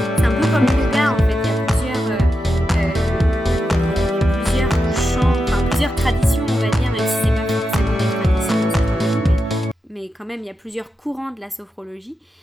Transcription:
Already playing: A2 G3 A3 C#4 E4 A4 C#5 E5 C#6
0.05 closed hi-hat
0.18 A1 A2 G3 A3 C#4 E4 C#5 B5, kick, closed hi-hat
0.31 closed hi-hat
0.43 A2, clap, open hi-hat
0.56 closed hi-hat
0.68 A1, kick, clap, closed hi-hat
0.81 closed hi-hat
0.94 A2 A3 C#4 E4 C#5, clap, open hi-hat
1.06 closed hi-hat
1.19 A1, kick, closed hi-hat
1.31 closed hi-hat
1.44 A2 A3 C#4 E4 C#5, open hi-hat
1.57 closed hi-hat
1.69 A1, kick, clap, closed hi-hat
1.82 closed hi-hat
1.94 A2, open hi-hat
2.07 closed hi-hat
2.20 E2 E3 B3 E4 G4 D5 E5, kick, closed hi-hat
2.32 closed hi-hat
2.45 E1, open hi-hat
2.57 closed hi-hat
2.70 E2, kick, clap, closed hi-hat
2.83 closed hi-hat
2.95 E1 E3 A3 B3 E4 G4 D5, open hi-hat
3.08 closed hi-hat
3.20 E2, kick, closed hi-hat
3.33 closed hi-hat
3.46 E1 E3 B3 E4 G4 D5, open hi-hat
3.58 closed hi-hat
3.71 E2 G3, kick, clap, closed hi-hat
3.83 closed hi-hat
3.96 E1, open hi-hat
4.09 closed hi-hat
4.21 E2 E3 G3 B3 E4 G4 D5, kick, closed hi-hat
4.34 closed hi-hat
4.46 E1, clap, open hi-hat
4.59 closed hi-hat
4.72 E2 A3, kick, clap, closed hi-hat
4.84 closed hi-hat
4.97 E1 E3 B3 E4 G4 D5, clap, open hi-hat
5.09 closed hi-hat
5.22 E2, kick, closed hi-hat
5.35 closed hi-hat
5.47 E1 E3 B3 E4 G4 D5, open hi-hat
5.60 closed hi-hat
5.72 E2, kick, clap, closed hi-hat
5.85 closed hi-hat
5.98 E1, open hi-hat
6.10 closed hi-hat
6.23 A1 A2 A3 C#4 E4 A4 C#5 C#6, kick, closed hi-hat
6.36 closed hi-hat
6.48 A2, open hi-hat
6.61 closed hi-hat
6.73 A1, kick, clap, closed hi-hat
6.86 closed hi-hat
6.99 A2 A3 C#4 E4 C#5, open hi-hat
7.11 closed hi-hat
7.24 A1, kick, closed hi-hat
7.36 closed hi-hat
7.49 A2 A3 C#4 E4 C#5, open hi-hat
7.62 closed hi-hat
7.74 A1 G3, kick, clap, closed hi-hat
7.87 closed hi-hat
7.99 A2, open hi-hat
8.12 closed hi-hat
8.25 A1 A2 F#3 A3 C#4 E4 C#5, kick, closed hi-hat
8.37 closed hi-hat
8.50 A2 E3, clap, open hi-hat
8.62 closed hi-hat
8.75 A1, kick, clap, closed hi-hat
8.88 closed hi-hat
9.00 A2 A3 C#4 E4 C#5, open hi-hat
9.13 closed hi-hat
9.26 A1, kick, closed hi-hat
9.38 closed hi-hat
9.51 A2 A3 C#4 E4 C#5, open hi-hat
9.63 closed hi-hat

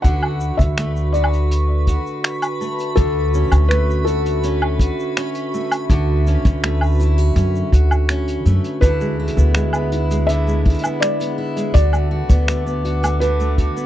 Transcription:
Already playing: A3 C#4 F#4 B4 B5 C#6
0.02 D2 D3 F#4 F#5, kick, closed hi-hat, shaker
0.23 low woodblock
0.41 shaker
0.57 D2 E5, kick, closed hi-hat, shaker
0.77 A3, finger snap, closed hi-hat, shaker
0.96 shaker
1.12 F#4 D5, closed hi-hat, shaker
1.24 low woodblock
1.33 closed hi-hat, shaker
1.51 closed hi-hat, shaker
1.87 F#4, kick, closed hi-hat, shaker
2.07 shaker
2.24 finger snap, closed hi-hat, shaker
2.42 closed hi-hat, low woodblock, shaker
2.61 A3, shaker
2.79 closed hi-hat, shaker
2.96 D2 D3 F#4 A4 E5, kick, closed hi-hat, shaker
3.34 C#4, shaker
3.52 D2, closed hi-hat, low woodblock, shaker
3.68 A3 B4, finger snap, closed hi-hat, shaker
3.90 shaker
4.05 F#4 A4, closed hi-hat, shaker
4.26 closed hi-hat, shaker
4.43 C#4, closed hi-hat, shaker
4.62 low woodblock
4.79 F#4, kick, closed hi-hat, shaker
4.99 shaker
5.17 C#4, finger snap, closed hi-hat, shaker
5.35 closed hi-hat, shaker
5.54 A3, shaker
5.71 closed hi-hat, low woodblock, shaker
5.90 D2 D3 F#4, kick, closed hi-hat, shaker
6.27 C#4, closed hi-hat, shaker
6.45 D2, kick, closed hi-hat, shaker
6.63 A3, finger snap, closed hi-hat
6.81 low woodblock, shaker
6.86 shaker
6.89 shaker
6.92 shaker
6.95 shaker
6.98 E4, closed hi-hat, shaker
7.01 shaker
7.18 F#4, closed hi-hat, shaker
7.36 F#2 C#4, closed hi-hat, shaker
7.55 shaker
7.72 D2 F#4, kick, closed hi-hat, shaker
7.91 low woodblock, shaker
8.09 C#4, finger snap, closed hi-hat, shaker
8.28 closed hi-hat, shaker
8.45 F#2 A3, closed hi-hat, shaker
8.64 closed hi-hat, shaker
8.81 D2 D3 E4 G#4 B4 E5 B5, kick, closed hi-hat, shaker
9.01 G#3, shaker
9.20 E4
9.28 closed hi-hat
9.37 D2 B3, shaker
9.55 G#3, finger snap, closed hi-hat, shaker
9.73 B3, low woodblock, shaker
9.92 E4, closed hi-hat
10.11 G#3, closed hi-hat, shaker
10.27 D3 E4 E5, closed hi-hat, shaker
10.47 G#3, shaker
10.65 E4, kick, closed hi-hat
10.70 closed hi-hat
10.74 closed hi-hat
10.79 closed hi-hat
10.84 B3, low woodblock, shaker
11.00 G#3 D5, finger snap, closed hi-hat, shaker
11.20 B3, closed hi-hat, shaker
11.38 E4
11.57 G#3, closed hi-hat, shaker
11.74 D2 D3 F#4 B4 D5 F#5 D6, kick, closed hi-hat, shaker
11.93 A3, low woodblock, shaker
12.11 F#4
12.29 D2 B3, kick, closed hi-hat, shaker
12.48 A3, finger snap, closed hi-hat, shaker
12.66 B3, shaker
12.85 F#4, closed hi-hat
13.03 A3, closed hi-hat, low woodblock, shaker
13.20 D3 F#4 B4, closed hi-hat, shaker
13.40 A3, shaker
13.58 F#4, kick, closed hi-hat
13.76 B3, shaker

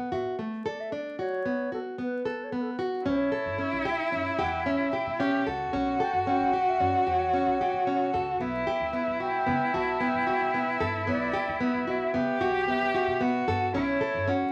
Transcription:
Already playing: F#5
0.12 A2 F#4 E5
0.39 A3
0.66 A4 D5
0.80 E5
0.92 D4 D5
1.12 D5
1.19 F#4 C#5
1.46 B3
1.72 F#4 A4
1.98 B3 B4
2.25 A4
2.44 C#5
2.52 B3 B4
2.62 A4
2.71 B4
2.79 F#4
3.05 B1 C#4 E4 C#5
3.32 A4
3.46 G1
3.58 C#4
3.73 B1
3.85 G4 E5
4.12 F#2 C#4
4.39 E2 G4 F#5
4.65 C#4 E5
4.80 B1
4.93 G4
5.06 B2
5.19 C#4 G4
5.46 C#2 F#4 A4
5.73 B1 C#4
6.00 A4 G5
6.13 G1 F#5
6.27 C#4 G5
6.39 B1
6.53 G4 F#5
6.68 E5
6.80 F#2 C#4 D5
7.06 E2 G4 C#5
7.34 C#4
7.46 B1
7.61 G4
7.73 B2
7.87 C#4
8.13 C#2 A4
8.34 F#5
8.40 B1 B3 E4 E5
8.67 G4
8.80 D2
8.93 B3
9.07 B1
9.20 F#4 G5
9.46 C#3 B3
9.74 B1 F#4 A5
10.00 B3 G5
10.14 B1
10.27 F#4
10.41 B2
10.54 B3
10.80 G2 A4
11.07 B1 B3 D5
11.33 G4
11.47 D2
11.60 B3
11.74 B1
11.87 F#4 E5
12.14 C#3 B3 G4
12.40 B1 F#4
12.56 F#5
12.68 B3 E5
12.81 B1
12.95 F#4
13.07 B2
13.21 B3 F#4
13.48 G2 A4
13.74 B1 C#4 E4 C#5
14.01 A4
14.15 G1
14.28 C#4 F#4
14.42 B1

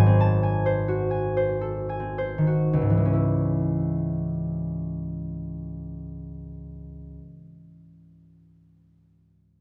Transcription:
Already playing: G#1 G#2 C5
0.00 G#5
0.06 C4
0.20 A5
0.43 G#5
0.66 C5
0.88 F#4
1.11 G#5
1.37 C5
1.61 A4
1.89 G#5
2.00 C4
2.18 C5
2.38 D#3
2.47 F#4
2.73 C#2
2.81 G#2
2.90 E3
2.97 G#3
3.05 C#4
3.13 E4

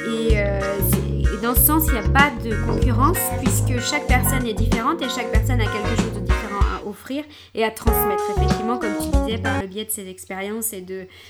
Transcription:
Already playing: D#3 A#3 C#4
0.00 D#4 A#4 C#5
0.16 D#4 A#4 C#5
0.30 B1, kick, closed hi-hat
0.60 D#4 A#4 C#5, open hi-hat
0.79 A#1
0.93 C#2, muted clean electric guitar stroke, snare, clap, closed hi-hat
1.11 muted clean electric guitar stroke
1.24 D#4 A#4 C#5, kick, open hi-hat
1.43 D#4 A#4 C#5
1.56 B1, kick, closed hi-hat
1.75 muted clean electric guitar stroke
1.87 D#4 A#4 C#5, kick, closed hi-hat
2.05 C#2, muted clean electric guitar stroke
2.19 muted clean electric guitar stroke, snare, clap, closed hi-hat
2.36 A#1, muted clean electric guitar stroke
2.51 F1 D#4 A#4 C#5, open hi-hat
2.68 F#1 D#4 A#4 C#5
2.82 G#1 F#3 A#3 C4, kick, closed hi-hat
3.13 A#4 C5 F#5, open hi-hat
3.31 F#1
3.45 G#1, muted clean electric guitar stroke, snare, clap, closed hi-hat
3.64 muted clean electric guitar stroke
3.77 A#4 C5 F#5, open hi-hat
3.95 A#4 C5 F#5
4.08 F#1, muted clean electric guitar stroke, kick, closed hi-hat
4.26 A#4 C5 F#5
4.40 muted clean electric guitar stroke, closed hi-hat
4.57 F#1, muted clean electric guitar stroke
4.71 muted clean electric guitar stroke, snare, clap, closed hi-hat
4.89 muted clean electric guitar stroke
5.02 A#4 C5 F#5, open hi-hat
5.20 A#4 C5 F#5
5.35 G#1, kick, closed hi-hat
5.65 A#4 C5 F#5, open hi-hat
5.83 F#1 F#3 D#4 C5
5.97 A#1, muted clean electric guitar stroke, snare, clap, closed hi-hat
6.16 muted clean electric guitar stroke
6.29 F#3 D#4 A#4 C5 F#5, kick, open hi-hat
6.47 A#4 C5 F#5
6.61 kick, crash
7.87 D#2 G#4 A#4 C#5 F#5, kick, closed hi-hat
8.18 muted clean electric guitar stroke, open hi-hat
8.36 C#2 F#4 A#4 C#5 F#5
8.50 muted clean electric guitar stroke, snare, clap, closed hi-hat
8.81 D#4 A#4 C#5 F#5, muted upright bass stroke, open hi-hat
9.00 D#2, muted clean electric guitar stroke
9.12 C#4, muted clean electric guitar stroke, muted upright bass stroke, kick, closed hi-hat
9.31 F#2, muted clean electric guitar stroke
9.44 C#4 A#4 C#5 G#5, open hi-hat

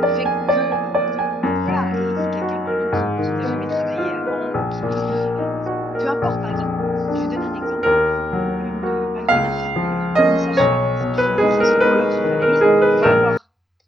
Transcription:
Already playing: F2 F3 A#3 D4 G#4 A#4
0.03 D5
0.25 G#5
0.49 D5
0.72 G#5
0.95 D5
1.19 G#5
1.43 F#2
1.68 F#3
1.92 A#3
2.17 D#4
2.41 F#4
2.67 A#4
2.92 G#2
3.18 D#3
3.44 B3
3.70 D#4
3.98 F4
4.26 B4
4.54 A#1
4.83 A#2
5.10 A#3
5.38 D#4
5.66 F#4
5.95 A#4
6.22 A#1
6.50 F2
6.79 A#3
7.08 D4
7.36 F4
7.62 A#4
7.83 D#2 A#4
8.33 F#3
8.83 A#3 F#4
9.28 C#2 F5
9.76 F3
10.15 A#3 C#4 D#5
10.57 B1 C#5
11.00 B2
11.18 B4
11.38 G#3 D#4 G#4
11.60 A#4
11.80 G#3 D#4 B4
12.24 D#3
12.42 A#4
12.61 G#3 D#4 G#4
12.82 B4
13.03 A#1 A#4

